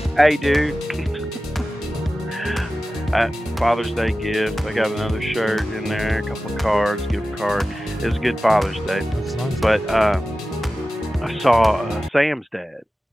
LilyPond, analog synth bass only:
\new Staff \with { instrumentName = "Analog synth bass" } { \clef bass \time 4/4 \key ees \minor \tempo 4 = 119 ees,16 ees,16 r16 ees,16 ees,16 ees,,16 r16 ees,16 ees,16 ees,16 r16 ees,,16 ees,16 r16 ees,,16 ees,16 | ees,16 ees,16 r16 ees,16 bes,,16 ees,16 r16 ees,16 ees,16 ees,16 r16 ees,16 ees,16 r16 ees,16 ees,16 | aes,,16 aes,,16 r16 aes,,16 aes,,16 aes,16 r16 aes,,16 aes,,16 aes,,16 r16 aes,16 aes,,16 r16 aes,16 aes,,16 | des,16 des,16 r16 des,16 aes,,16 des,16 r16 des,16 des,16 des,16 r16 aes,,16 aes,,16 r16 aes,,16 des,16 |
ees,16 ees,16 r16 ees,16 ees,16 ees,,16 r16 ees,16 ees,16 ees,16 r16 ees,,16 ees,16 r16 ees,,16 ees,16 | ees,16 ees,16 r16 ees,16 bes,,16 ees,16 r16 ees,16 ees,16 ees,16 r16 ees,16 ees,16 r16 ees,16 ees,16 | }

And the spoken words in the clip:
Hey, dude. uh, Father's Day gift. I got another shirt in there, a couple of cards, gift card. It was a good Father's Day. Looks nice. But uh, I saw uh, Sam's dad,